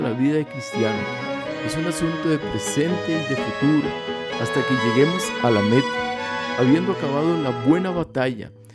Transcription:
Already playing: F#5
0.00 B2 B3 D#4
0.48 C#5
0.72 G#3 G#4 G#5
0.97 B2 B3 B4
1.21 C#3 C#4 C#5
1.46 D#3 D#4 B4 D#5
1.93 C#5
2.41 G#2 G#4 B4
2.65 G#2 G#4 G#5
2.89 G#2 G#4 B4 D#5
3.13 G#2 G#4 D#5
3.37 E2 G#4 C#5 E5
3.60 E2 G#4
3.82 E2 G#4 B4
4.07 E2 G#4
4.30 E2 A4 C#5 G#5
4.54 A5
4.77 C#2 B5
5.02 C#6
5.23 D#2 B4 D#6
5.48 C#6
5.71 B4 B5
5.95 F#5
6.17 E2 B4 C#5 A5
6.44 G#5
6.66 B2 A4 B4
6.94 D#5
7.16 E2 G#4 E5

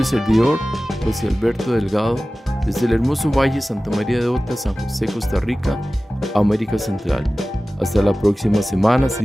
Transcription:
Already playing: D5
0.03 C2, muted hollow-body jazz guitar stroke, snare
0.14 F4 A#4 D5 G5
0.31 A#1 C5, muted hollow-body jazz guitar stroke, snare
0.43 A#3 A#4, muted hollow-body jazz guitar stroke, snare, cowbell
0.61 C2, muted hollow-body jazz guitar stroke
0.73 F1, snare
0.90 G1 F4 A#4 D5 G5, snare
1.01 F1 D#4 G#4 C5 G5, kick, crash, cowbell
1.19 snare
1.30 kick, closed hi-hat
1.47 A#1, muted hollow-body jazz guitar stroke
1.59 D#4 G#4 C5 G5, snare, closed hi-hat, cowbell
1.75 G#1
1.87 muted hollow-body jazz guitar stroke, snare, closed hi-hat
2.04 G#1 D#4 G#4 C5 G5
2.15 D#4 G#4 C5 G5, closed hi-hat, cowbell
2.32 muted hollow-body jazz guitar stroke, muted fingered electric bass stroke, snare
2.46 C2 D#4 G#4 C5 G#5, kick, closed hi-hat
2.62 muted hollow-body jazz guitar stroke, kick
2.74 D#4 G#4 C5 G5, snare, closed hi-hat, cowbell
2.91 G#1, kick
3.03 F1, muted hollow-body jazz guitar stroke, closed hi-hat
3.19 G1 D#4 G#4 C5 G5
3.32 F1 D#4 G#4 C5 G5, kick, closed hi-hat, cowbell
3.51 snare
3.63 closed hi-hat
3.77 G#1, muted hollow-body jazz guitar stroke
3.90 D#4 G#4 C5 G5, snare, closed hi-hat, cowbell
4.07 G#1
4.19 muted hollow-body jazz guitar stroke, closed hi-hat
4.35 A#1 D#4 G#4 C5 G5, kick
4.47 D#4 G#4 C5 G5, closed hi-hat, cowbell
4.63 muted hollow-body jazz guitar stroke, muted fingered electric bass stroke, kick
4.67 snare
4.76 C2 D#4 G#4 C5 G5, closed hi-hat
4.92 muted hollow-body jazz guitar stroke
5.06 muted hollow-body jazz guitar stroke, snare, closed hi-hat, cowbell
5.22 G#1 D#4 G#4 C5 G5, kick
5.35 G1, muted hollow-body jazz guitar stroke, kick, closed hi-hat
5.52 F1, muted hollow-body jazz guitar stroke
5.64 G1 F4 A#4 D5 G5, kick, closed hi-hat, cowbell
5.82 snare
5.93 kick, closed hi-hat
6.10 C2, muted hollow-body jazz guitar stroke
6.22 F4 A#4 D5 G5, snare, closed hi-hat, cowbell
6.39 A#1
6.52 muted hollow-body jazz guitar stroke, snare, closed hi-hat
6.67 A#1 F4 A#4 D5 G5
6.79 F4 A#4 D5 G5, closed hi-hat, cowbell
6.96 muted hollow-body jazz guitar stroke, muted fingered electric bass stroke, snare
7.09 D2 F4 A#4 D5 A#5, kick, closed hi-hat
7.25 muted hollow-body jazz guitar stroke, kick
7.38 F4 A#4 D5 G5, snare, closed hi-hat, cowbell
7.54 A#1, kick
7.67 G1, muted hollow-body jazz guitar stroke, closed hi-hat
7.83 F1 F4 A#4 D5 G5
7.96 G1 F4 A#4 D5 G5, kick, closed hi-hat, cowbell
8.13 snare
8.24 closed hi-hat
8.40 A#1, muted hollow-body jazz guitar stroke
8.52 F4 A#4 D5 G5, snare, closed hi-hat, cowbell
8.70 A#1
8.81 muted hollow-body jazz guitar stroke, closed hi-hat
8.97 C2 G3 F4 A#4 D5 G5, kick
9.10 G3 F4 A#4 D5 G5, closed hi-hat, cowbell

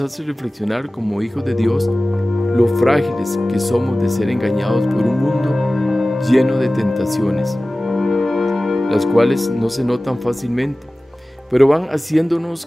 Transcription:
0.74 G2 G3 F4 A#4
4.10 C3 D#4 C5
7.46 G3 D4 F4 A#4

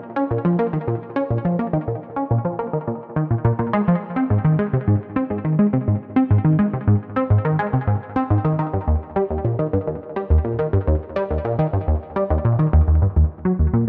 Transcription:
0.16 C#4
0.31 A#2
0.45 F3
0.59 A#3
0.73 D#3
0.88 A#2
1.16 C#4
1.30 A#2
1.45 F3
1.59 A#3
1.73 D#3
1.88 A#2
2.16 C#4
2.31 A#2
2.45 F3
2.59 A#3
2.73 D#3
2.87 A#2
3.16 D#3
3.31 A#2
3.45 A#2
3.59 A#2
3.73 G#3
3.88 F3
4.16 C4
4.30 G#2
4.45 D#3
4.59 G#3
4.73 C3
4.88 G#2
5.16 C4
5.30 G#2
5.45 D#3
5.59 G#3
5.73 C3
5.88 G#2
6.16 C4
6.31 G#2
6.45 D#3
6.59 G#3
6.73 C3
6.88 G#2
7.16 C4
7.30 G#2
7.45 D#3
7.59 G#3
7.73 C3
7.87 G#2
8.16 C4
8.30 G#2
8.45 D#3
8.59 D#3
8.73 G2
8.88 D#2
9.16 G3
9.30 D#2
9.45 A#2
9.59 D#3
9.73 G2
9.87 D#2
10.16 G3
10.30 D#2
10.45 A#2
10.59 D#3
10.73 G2
10.87 D#2
11.16 G3
11.30 D#2
11.45 A#2
11.59 D#3
11.73 G2
11.87 D#2
12.16 G3
12.30 D#2
12.45 A#2
12.59 D#3
12.73 D#2
12.88 D#2
13.02 G2
13.16 D#2
13.45 F#3
13.59 D#2
13.74 A#2

